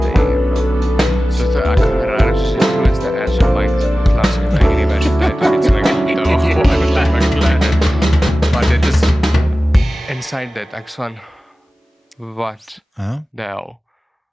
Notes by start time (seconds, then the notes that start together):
Already playing: E3 F#3 G#3 B3 D#4 E4 F#4 G#4 A#4
0.02 closed hi-hat
0.14 B1 D3 F#3 B3 C#4 D4 A4, kick, closed hi-hat
0.18 A4 B4
0.55 A4, closed hi-hat
0.82 closed hi-hat
0.99 B4, snare, closed hi-hat
1.37 B4, closed hi-hat
1.65 D2, closed hi-hat
1.76 F1 F3 G3 C4 E4 F4 G4 A4, kick, closed hi-hat
1.80 A4 C5
2.05 G1
2.16 G3 C4 E4 F4 B4, closed hi-hat
2.20 G1 A4, kick
2.44 closed hi-hat
2.57 G3 C4 E4 F4, closed hi-hat
2.61 A4, snare
2.85 kick, closed hi-hat
3.00 B4, closed hi-hat
3.27 B1, closed hi-hat
3.38 A#1 C3 A#3 C4 D4 F4 C5, kick, closed hi-hat
3.43 A4
3.68 closed hi-hat
3.80 D5, closed hi-hat
4.06 kick, closed hi-hat
4.24 snare, closed hi-hat
4.50 closed hi-hat
4.60 D2 D3 F#3 C#4 D4 E4, kick, closed hi-hat
4.65 A4
4.89 closed hi-hat
5.01 closed hi-hat
5.41 F#3 C#4 D4 E4, closed hi-hat
5.45 F#4
5.68 kick, closed hi-hat
5.82 F#3 C#4 D4 E4, snare, closed hi-hat
5.86 F#4
6.24 D#2, closed hi-hat
6.51 closed hi-hat
6.56 F#3
6.60 C#4
6.64 D2 D3 F#3 D4 E4, kick, crash
6.69 E4
6.74 A4
7.05 floor tom
7.20 snare
7.32 floor tom
7.41 snare
7.46 floor tom
7.61 snare
7.72 floor tom
7.81 snare
7.86 floor tom
8.02 snare
8.13 floor tom
8.22 snare
8.27 floor tom
8.42 snare
8.53 floor tom
8.62 snare
8.67 floor tom
8.83 snare
8.93 floor tom
9.03 snare
9.08 floor tom
9.23 snare
9.34 floor tom
9.75 kick, crash